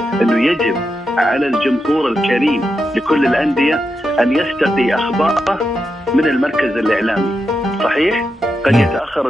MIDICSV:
0, 0, Header, 1, 2, 480
1, 0, Start_track
1, 0, Tempo, 313152
1, 1147, Time_signature, 4, 2, 24, 8
1, 13780, End_track
2, 0, Start_track
2, 0, Title_t, "Grand piano"
2, 0, Program_c, 0, 0
2, 0, Note_on_c, 0, 70, 82
2, 0, Note_on_c, 0, 82, 81
2, 155, Note_off_c, 0, 70, 0
2, 157, Note_off_c, 0, 82, 0
2, 188, Note_on_c, 0, 55, 78
2, 190, Note_on_c, 0, 67, 72
2, 194, Note_on_c, 0, 79, 73
2, 385, Note_off_c, 0, 55, 0
2, 386, Note_off_c, 0, 67, 0
2, 389, Note_off_c, 0, 79, 0
2, 434, Note_on_c, 0, 63, 85
2, 435, Note_on_c, 0, 75, 84
2, 439, Note_on_c, 0, 87, 81
2, 824, Note_off_c, 0, 63, 0
2, 825, Note_off_c, 0, 75, 0
2, 828, Note_off_c, 0, 87, 0
2, 908, Note_on_c, 0, 58, 88
2, 913, Note_on_c, 0, 70, 84
2, 920, Note_on_c, 0, 82, 83
2, 1104, Note_off_c, 0, 58, 0
2, 1107, Note_off_c, 0, 70, 0
2, 1111, Note_off_c, 0, 82, 0
2, 1149, Note_on_c, 0, 53, 80
2, 1153, Note_on_c, 0, 65, 88
2, 1155, Note_on_c, 0, 77, 91
2, 1540, Note_off_c, 0, 53, 0
2, 1543, Note_off_c, 0, 65, 0
2, 1544, Note_off_c, 0, 77, 0
2, 1635, Note_on_c, 0, 58, 72
2, 1636, Note_on_c, 0, 70, 77
2, 1643, Note_on_c, 0, 82, 77
2, 1828, Note_off_c, 0, 58, 0
2, 1828, Note_off_c, 0, 70, 0
2, 1832, Note_off_c, 0, 82, 0
2, 1860, Note_on_c, 0, 65, 82
2, 1863, Note_on_c, 0, 77, 77
2, 1870, Note_on_c, 0, 89, 81
2, 2254, Note_off_c, 0, 65, 0
2, 2256, Note_off_c, 0, 77, 0
2, 2261, Note_off_c, 0, 89, 0
2, 2346, Note_on_c, 0, 62, 87
2, 2348, Note_on_c, 0, 74, 83
2, 2354, Note_on_c, 0, 86, 88
2, 2738, Note_off_c, 0, 62, 0
2, 2739, Note_off_c, 0, 74, 0
2, 2742, Note_off_c, 0, 86, 0
2, 2831, Note_on_c, 0, 63, 75
2, 2834, Note_on_c, 0, 75, 75
2, 2837, Note_on_c, 0, 87, 81
2, 3220, Note_off_c, 0, 63, 0
2, 3222, Note_off_c, 0, 75, 0
2, 3224, Note_off_c, 0, 87, 0
2, 3305, Note_on_c, 0, 55, 74
2, 3311, Note_on_c, 0, 67, 73
2, 3317, Note_on_c, 0, 79, 81
2, 3696, Note_off_c, 0, 55, 0
2, 3700, Note_off_c, 0, 67, 0
2, 3704, Note_off_c, 0, 79, 0
2, 3785, Note_on_c, 0, 58, 74
2, 3788, Note_on_c, 0, 70, 76
2, 3793, Note_on_c, 0, 82, 81
2, 3980, Note_off_c, 0, 58, 0
2, 3982, Note_off_c, 0, 70, 0
2, 3985, Note_off_c, 0, 82, 0
2, 4017, Note_on_c, 0, 55, 71
2, 4023, Note_on_c, 0, 67, 70
2, 4025, Note_on_c, 0, 79, 73
2, 4215, Note_off_c, 0, 55, 0
2, 4218, Note_off_c, 0, 67, 0
2, 4220, Note_off_c, 0, 79, 0
2, 4261, Note_on_c, 0, 63, 80
2, 4265, Note_on_c, 0, 75, 84
2, 4267, Note_on_c, 0, 87, 81
2, 4654, Note_off_c, 0, 63, 0
2, 4656, Note_off_c, 0, 75, 0
2, 4657, Note_off_c, 0, 87, 0
2, 4746, Note_on_c, 0, 58, 75
2, 4749, Note_on_c, 0, 70, 79
2, 4755, Note_on_c, 0, 82, 78
2, 4940, Note_off_c, 0, 58, 0
2, 4942, Note_off_c, 0, 70, 0
2, 4945, Note_off_c, 0, 82, 0
2, 4975, Note_on_c, 0, 53, 77
2, 4980, Note_on_c, 0, 65, 89
2, 4988, Note_on_c, 0, 77, 82
2, 5370, Note_off_c, 0, 53, 0
2, 5373, Note_off_c, 0, 65, 0
2, 5378, Note_off_c, 0, 77, 0
2, 5463, Note_on_c, 0, 58, 72
2, 5469, Note_on_c, 0, 70, 74
2, 5474, Note_on_c, 0, 82, 75
2, 5658, Note_off_c, 0, 58, 0
2, 5662, Note_off_c, 0, 70, 0
2, 5664, Note_off_c, 0, 82, 0
2, 5703, Note_on_c, 0, 65, 80
2, 5706, Note_on_c, 0, 77, 80
2, 5712, Note_on_c, 0, 89, 84
2, 6095, Note_off_c, 0, 65, 0
2, 6097, Note_off_c, 0, 77, 0
2, 6100, Note_off_c, 0, 89, 0
2, 6194, Note_on_c, 0, 62, 87
2, 6197, Note_on_c, 0, 74, 81
2, 6200, Note_on_c, 0, 86, 76
2, 6582, Note_off_c, 0, 62, 0
2, 6583, Note_off_c, 0, 74, 0
2, 6585, Note_off_c, 0, 86, 0
2, 6664, Note_on_c, 0, 63, 85
2, 6667, Note_on_c, 0, 75, 77
2, 6672, Note_on_c, 0, 87, 82
2, 7056, Note_off_c, 0, 63, 0
2, 7058, Note_off_c, 0, 75, 0
2, 7060, Note_off_c, 0, 87, 0
2, 7131, Note_on_c, 0, 55, 80
2, 7137, Note_on_c, 0, 67, 82
2, 7145, Note_on_c, 0, 79, 79
2, 7528, Note_off_c, 0, 55, 0
2, 7532, Note_off_c, 0, 67, 0
2, 7536, Note_off_c, 0, 79, 0
2, 7616, Note_on_c, 0, 58, 80
2, 7620, Note_on_c, 0, 70, 77
2, 7627, Note_on_c, 0, 82, 80
2, 7815, Note_off_c, 0, 58, 0
2, 7817, Note_off_c, 0, 70, 0
2, 7821, Note_off_c, 0, 82, 0
2, 7866, Note_on_c, 0, 55, 78
2, 7869, Note_on_c, 0, 79, 75
2, 7870, Note_on_c, 0, 67, 70
2, 8060, Note_off_c, 0, 55, 0
2, 8062, Note_off_c, 0, 79, 0
2, 8063, Note_off_c, 0, 67, 0
2, 8102, Note_on_c, 0, 63, 84
2, 8104, Note_on_c, 0, 75, 82
2, 8110, Note_on_c, 0, 87, 86
2, 8495, Note_off_c, 0, 63, 0
2, 8496, Note_off_c, 0, 75, 0
2, 8500, Note_off_c, 0, 87, 0
2, 8585, Note_on_c, 0, 58, 87
2, 8590, Note_on_c, 0, 70, 76
2, 8597, Note_on_c, 0, 82, 80
2, 8780, Note_off_c, 0, 58, 0
2, 8783, Note_off_c, 0, 70, 0
2, 8787, Note_off_c, 0, 82, 0
2, 8817, Note_on_c, 0, 53, 83
2, 8822, Note_on_c, 0, 65, 81
2, 8829, Note_on_c, 0, 77, 82
2, 9213, Note_off_c, 0, 53, 0
2, 9216, Note_off_c, 0, 65, 0
2, 9220, Note_off_c, 0, 77, 0
2, 9302, Note_on_c, 0, 58, 73
2, 9307, Note_on_c, 0, 70, 76
2, 9307, Note_on_c, 0, 82, 70
2, 9499, Note_off_c, 0, 58, 0
2, 9502, Note_off_c, 0, 70, 0
2, 9502, Note_off_c, 0, 82, 0
2, 9543, Note_on_c, 0, 65, 85
2, 9550, Note_on_c, 0, 77, 82
2, 9550, Note_on_c, 0, 89, 79
2, 9937, Note_off_c, 0, 65, 0
2, 9941, Note_off_c, 0, 77, 0
2, 9941, Note_off_c, 0, 89, 0
2, 10011, Note_on_c, 0, 62, 77
2, 10020, Note_on_c, 0, 74, 85
2, 10025, Note_on_c, 0, 86, 86
2, 10410, Note_off_c, 0, 62, 0
2, 10416, Note_off_c, 0, 74, 0
2, 10419, Note_off_c, 0, 86, 0
2, 10503, Note_on_c, 0, 63, 84
2, 10511, Note_on_c, 0, 75, 78
2, 10514, Note_on_c, 0, 87, 86
2, 10898, Note_off_c, 0, 63, 0
2, 10902, Note_off_c, 0, 75, 0
2, 10904, Note_off_c, 0, 87, 0
2, 10979, Note_on_c, 0, 55, 75
2, 10981, Note_on_c, 0, 67, 78
2, 10988, Note_on_c, 0, 79, 72
2, 11376, Note_off_c, 0, 55, 0
2, 11377, Note_off_c, 0, 67, 0
2, 11381, Note_off_c, 0, 79, 0
2, 11466, Note_on_c, 0, 58, 76
2, 11471, Note_on_c, 0, 70, 85
2, 11473, Note_on_c, 0, 82, 75
2, 11663, Note_off_c, 0, 58, 0
2, 11666, Note_off_c, 0, 70, 0
2, 11667, Note_off_c, 0, 82, 0
2, 11703, Note_on_c, 0, 55, 74
2, 11713, Note_on_c, 0, 67, 69
2, 11716, Note_on_c, 0, 79, 73
2, 11902, Note_off_c, 0, 55, 0
2, 11907, Note_off_c, 0, 67, 0
2, 11909, Note_off_c, 0, 79, 0
2, 11950, Note_on_c, 0, 63, 78
2, 11954, Note_on_c, 0, 75, 85
2, 11958, Note_on_c, 0, 87, 80
2, 12344, Note_off_c, 0, 63, 0
2, 12346, Note_off_c, 0, 75, 0
2, 12348, Note_off_c, 0, 87, 0
2, 12429, Note_on_c, 0, 58, 79
2, 12429, Note_on_c, 0, 70, 75
2, 12437, Note_on_c, 0, 82, 86
2, 12626, Note_off_c, 0, 58, 0
2, 12626, Note_off_c, 0, 70, 0
2, 12631, Note_off_c, 0, 82, 0
2, 12909, Note_on_c, 0, 77, 94
2, 12916, Note_on_c, 0, 70, 71
2, 12916, Note_on_c, 0, 74, 69
2, 12917, Note_on_c, 0, 65, 73
2, 13357, Note_off_c, 0, 77, 0
2, 13361, Note_off_c, 0, 65, 0
2, 13361, Note_off_c, 0, 70, 0
2, 13361, Note_off_c, 0, 74, 0
2, 13380, Note_on_c, 0, 43, 52
2, 13386, Note_on_c, 0, 53, 51
2, 13387, Note_on_c, 0, 79, 99
2, 13392, Note_on_c, 0, 67, 81
2, 13394, Note_on_c, 0, 58, 61
2, 13395, Note_on_c, 0, 70, 82
2, 13395, Note_on_c, 0, 74, 84
2, 13706, Note_off_c, 0, 43, 0
2, 13709, Note_off_c, 0, 53, 0
2, 13713, Note_off_c, 0, 58, 0
2, 13780, Note_off_c, 0, 67, 0
2, 13780, Note_off_c, 0, 70, 0
2, 13780, Note_off_c, 0, 74, 0
2, 13780, Note_off_c, 0, 79, 0
2, 13780, End_track
0, 0, End_of_file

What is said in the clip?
أنه يجب على الجمهور الكريم لكل الأندية أن يستقي أخباره من المركز الإعلامي. صحيح؟ قد يتأخر